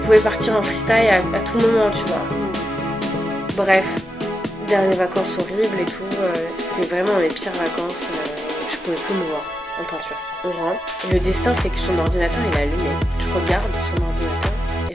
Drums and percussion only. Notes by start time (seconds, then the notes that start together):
0.16 snare, closed hi-hat
0.28 closed hi-hat
0.40 open hi-hat
0.52 closed hi-hat
0.64 snare, closed hi-hat
0.75 closed hi-hat
0.87 open hi-hat
0.99 closed hi-hat
1.11 snare, closed hi-hat
1.23 closed hi-hat
1.35 open hi-hat
1.59 snare, closed hi-hat
1.71 closed hi-hat
1.83 open hi-hat
2.06 snare, closed hi-hat
2.18 closed hi-hat
2.30 open hi-hat
2.42 closed hi-hat
2.54 snare, closed hi-hat
2.66 closed hi-hat
2.78 open hi-hat
2.90 closed hi-hat
3.02 snare, closed hi-hat
3.13 closed hi-hat
3.25 open hi-hat
3.37 closed hi-hat
3.49 kick, snare, closed hi-hat, shaker
3.61 closed hi-hat
3.73 snare, open hi-hat, shaker
3.85 closed hi-hat, shaker
3.97 kick, snare, closed hi-hat, shaker
4.09 closed hi-hat
4.21 snare, open hi-hat, shaker
4.33 closed hi-hat, shaker
4.44 kick, snare, closed hi-hat, shaker
4.56 closed hi-hat
4.68 snare, open hi-hat, shaker
4.80 closed hi-hat, shaker
4.92 kick, snare, closed hi-hat, shaker
5.04 closed hi-hat
5.16 snare, open hi-hat, shaker
5.28 closed hi-hat, shaker
5.40 kick, snare, closed hi-hat, shaker
5.52 closed hi-hat
5.63 snare, open hi-hat, shaker
5.75 closed hi-hat, shaker
5.87 kick, snare, closed hi-hat, shaker
5.99 closed hi-hat
6.11 snare, open hi-hat, shaker
6.23 closed hi-hat, shaker
6.35 kick, snare, closed hi-hat, shaker
6.47 closed hi-hat
6.59 snare, open hi-hat, shaker
6.71 closed hi-hat, shaker
6.82 kick, snare, closed hi-hat, shaker
6.94 closed hi-hat
7.06 snare, open hi-hat, shaker
7.18 closed hi-hat, shaker
7.30 kick, snare, closed hi-hat, shaker
7.42 snare, closed hi-hat
7.54 snare, open hi-hat, shaker
7.66 snare, closed hi-hat, shaker
7.78 kick, snare, closed hi-hat, shaker
7.90 snare, closed hi-hat
8.01 snare, open hi-hat, shaker
8.13 snare, closed hi-hat, shaker
8.25 kick, snare, closed hi-hat, shaker
8.37 snare, closed hi-hat
8.49 snare, open hi-hat, shaker
8.61 snare, shaker
8.73 kick, snare, closed hi-hat, shaker
8.85 snare, closed hi-hat
8.97 snare, open hi-hat, shaker
9.09 snare, closed hi-hat, shaker
10.87 snare
10.99 snare
11.11 kick, closed hi-hat, crash, shaker
11.23 closed hi-hat
11.35 open hi-hat, shaker
11.47 closed hi-hat, shaker
11.59 kick, clap, closed hi-hat, shaker
11.71 closed hi-hat, shaker
11.83 open hi-hat, shaker
11.94 closed hi-hat, shaker
12.06 kick, closed hi-hat, shaker
12.18 closed hi-hat
12.30 open hi-hat, shaker
12.42 closed hi-hat, shaker
12.54 kick, clap, closed hi-hat, shaker
12.66 closed hi-hat, shaker
12.78 open hi-hat, shaker
12.90 shaker
13.02 kick, closed hi-hat, shaker
13.13 closed hi-hat
13.25 open hi-hat, shaker
13.37 closed hi-hat, shaker
13.49 kick, clap, closed hi-hat, shaker
13.61 clap, closed hi-hat, shaker
13.73 open hi-hat, shaker
13.85 shaker
13.97 kick, closed hi-hat, shaker
14.09 closed hi-hat
14.20 open hi-hat, shaker
14.32 closed hi-hat, shaker
14.44 kick, clap, closed hi-hat, shaker
14.56 closed hi-hat, shaker
14.68 open hi-hat, shaker
14.80 closed hi-hat, shaker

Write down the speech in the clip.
pouvait partir en freestyle à, à tout moment, tu vois. Mm. Bref, dernières vacances horribles et tout. euh, C'était vraiment mes pires vacances. euh, je pouvais plus me voir en peinture. On rentre. Et le destin fait que son ordinateur, il est allumé. Je regarde son ordinateur et